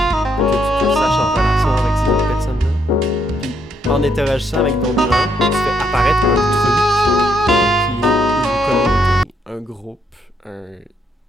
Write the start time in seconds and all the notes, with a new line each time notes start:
Already playing: F4
0.10 G#1 D#4, ride
0.25 C4
0.38 G#3 C#4 F#4 A#4
0.52 hi-hat pedal, ride
0.80 G#3 C#4 F#4 C#5, ride
0.93 D#4, hi-hat pedal
1.07 B1
1.22 F#1
1.35 G#1 F#4, ride
1.64 D#4
1.77 hi-hat pedal, ride
2.05 G#3 C#4 F#4 A#4, ride
2.19 ride
2.60 D#2, ride
2.88 G#3 C#4 F#4 A#4
3.02 hi-hat pedal, ride
3.29 kick, ride
3.43 hi-hat pedal, ride
3.70 muted upright bass stroke, ride
3.84 G#1 A#3 D#4 G#4 B4, ride
4.26 hi-hat pedal, ride
4.54 B3 F4 A#4 C#5, ride
4.68 hi-hat pedal
4.83 snare
4.97 D#4, snare
5.10 G#1 F#4, kick, crash
5.39 G#3 C#4 F4 F#4 A#4
5.52 F#4, hi-hat pedal, ride
5.80 ride
5.94 A1 F#4, hi-hat pedal
6.21 F#3 B3 F4 G#4, ride
6.35 G#1 G#4, ride
6.50 snare
6.64 snare
6.77 hi-hat pedal, ride
7.05 F#3 B3 F4 G#4, kick, ride
7.19 ride
7.47 G#3 C#4 F4 F#4 A#4, kick, ride
7.61 G#1
8.03 F#3 B3 D#4 F4 G#4, hi-hat pedal, ride
8.29 ride
8.43 C#4, hi-hat pedal, ride
8.71 A#3 D#4 G#4 B4, ride
8.85 F#1 F#4, ride